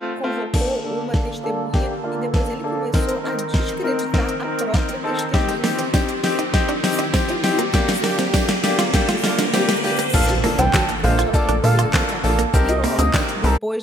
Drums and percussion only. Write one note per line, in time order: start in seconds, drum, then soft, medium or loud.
0.54 kick loud
0.54 snare soft
0.54 crash medium
1.14 kick loud
1.14 snare medium
1.74 kick loud
1.74 snare medium
2.34 kick loud
2.34 snare medium
2.94 kick loud
2.94 snare medium
3.09 closed hi-hat medium
3.39 closed hi-hat medium
3.54 kick loud
3.54 snare medium
3.69 closed hi-hat medium
3.99 closed hi-hat medium
4.14 kick loud
4.14 snare medium
4.29 closed hi-hat medium
4.59 closed hi-hat medium
4.74 kick loud
4.74 snare medium
4.89 closed hi-hat soft
5.19 closed hi-hat medium
5.34 kick loud
5.34 snare medium
5.34 tambourine soft
5.49 closed hi-hat medium
5.49 tambourine soft
5.64 snare medium
5.64 open hi-hat medium
5.64 tambourine soft
5.79 closed hi-hat medium
5.79 tambourine soft
5.94 kick loud
5.94 snare medium
5.94 tambourine medium
6.09 closed hi-hat soft
6.24 snare medium
6.24 open hi-hat medium
6.24 tambourine soft
6.39 closed hi-hat medium
6.39 tambourine soft
6.54 kick loud
6.54 snare medium
6.54 tambourine soft
6.69 closed hi-hat medium
6.84 snare loud
6.84 open hi-hat medium
6.84 tambourine medium
6.99 closed hi-hat medium
6.99 tambourine soft
7.14 kick loud
7.14 snare loud
7.14 tambourine medium
7.29 closed hi-hat soft
7.44 snare loud
7.44 open hi-hat medium
7.44 tambourine medium
7.59 closed hi-hat medium
7.74 kick loud
7.74 snare loud
7.74 tambourine soft
7.74 shaker medium
7.89 snare loud
7.89 closed hi-hat medium
7.89 tambourine soft
7.89 shaker medium
8.04 snare loud
8.04 open hi-hat medium
8.04 tambourine soft
8.04 shaker medium
8.19 snare loud
8.19 closed hi-hat medium
8.19 shaker medium
8.34 kick loud
8.34 snare loud
8.34 tambourine medium
8.34 shaker medium
8.49 snare loud
8.49 closed hi-hat medium
8.49 shaker soft
8.64 snare loud
8.64 open hi-hat medium
8.64 tambourine medium
8.64 shaker soft
8.79 snare loud
8.79 closed hi-hat medium
8.79 shaker medium
8.94 kick loud
8.94 snare loud
8.94 tambourine soft
8.94 shaker medium
9.08 snare loud
9.08 closed hi-hat medium
9.08 shaker medium
9.24 snare loud
9.24 open hi-hat medium
9.24 tambourine medium
9.24 shaker medium
9.39 snare loud
9.39 closed hi-hat medium
9.39 shaker medium
9.54 snare loud
9.54 tambourine medium
9.54 shaker medium
9.69 snare loud
9.69 closed hi-hat soft
9.69 shaker medium
9.84 open hi-hat medium
9.84 tambourine medium
9.84 shaker medium
9.99 closed hi-hat medium
9.99 shaker medium
10.14 kick loud
10.14 crash loud
10.14 tambourine soft
10.14 shaker loud
10.29 closed hi-hat medium
10.29 shaker medium
10.44 open hi-hat medium
10.44 tambourine soft
10.44 shaker medium
10.59 closed hi-hat medium
10.59 tambourine soft
10.59 shaker medium
10.74 kick loud
10.74 snare loud
10.74 clap loud
10.74 tambourine medium
10.74 shaker medium
10.89 closed hi-hat medium
10.89 shaker medium
11.04 open hi-hat medium
11.04 tambourine medium
11.04 shaker soft
11.19 closed hi-hat medium
11.19 tambourine soft
11.19 shaker medium
11.34 kick loud
11.34 tambourine medium
11.34 shaker medium
11.49 closed hi-hat medium
11.49 shaker medium
11.64 open hi-hat medium
11.64 tambourine medium
11.64 shaker medium
11.79 closed hi-hat medium
11.79 tambourine soft
11.79 shaker medium
11.94 kick loud
11.94 snare loud
11.94 clap loud
11.94 tambourine medium
11.94 shaker medium
12.09 closed hi-hat soft
12.09 shaker soft
12.24 open hi-hat medium
12.24 tambourine medium
12.24 shaker medium
12.39 closed hi-hat medium
12.39 shaker medium
12.54 kick loud
12.54 tambourine soft
12.54 shaker loud
12.69 closed hi-hat medium
12.69 shaker medium
12.84 open hi-hat medium
12.84 tambourine soft
12.84 shaker medium
12.99 closed hi-hat medium
12.99 tambourine soft
12.99 shaker medium
13.14 kick loud
13.14 snare loud
13.14 clap loud
13.14 tambourine medium
13.14 shaker medium
13.29 closed hi-hat medium
13.29 shaker medium
13.44 open hi-hat medium
13.44 tambourine soft
13.44 shaker soft